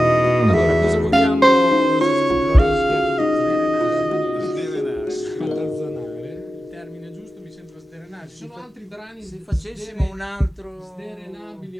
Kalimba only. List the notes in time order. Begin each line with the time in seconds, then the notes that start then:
Already playing: F#4
0.25 F#4
0.53 G#4
0.83 F#4
1.12 C#4
1.42 C#4
1.71 D#4
2.01 F4
2.30 F4
2.60 G#4
2.90 F#4
3.20 D#4
3.50 D#4
3.81 F4
4.11 F#4
4.43 F#4
4.75 G#4
5.07 F#4
5.39 D#4 F#4
5.47 A#4
5.51 D#5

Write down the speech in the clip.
Allora, cosa vogliamo sgar- Sderenare. Sderenare. spatazzanare? Il termine giusto mi sembra sderenare. Ci sono fa- altri brani Se facessimo sdere- un altro... sderenabili.